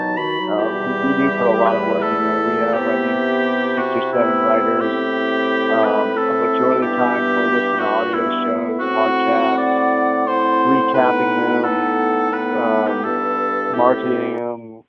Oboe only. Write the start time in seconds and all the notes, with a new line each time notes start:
Already playing: A5
0.17 B5
0.58 G4
1.66 B4
2.02 A4
2.74 G4
3.79 F#4
4.13 E4
4.81 G4
5.84 B4
6.17 A4
6.82 G4
7.79 F#4
8.13 E4
8.80 F#4
9.57 D5
10.27 C5
10.94 B4
11.64 A4
12.33 B4
12.87 G4
13.04 A4
13.74 G4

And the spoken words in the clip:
uh, we, we do put a lot of work in there. We have, I think, six or seven writers. Um, a majority of the time, we're listening to audio shows, podcasts, recapping them, um, marketing them.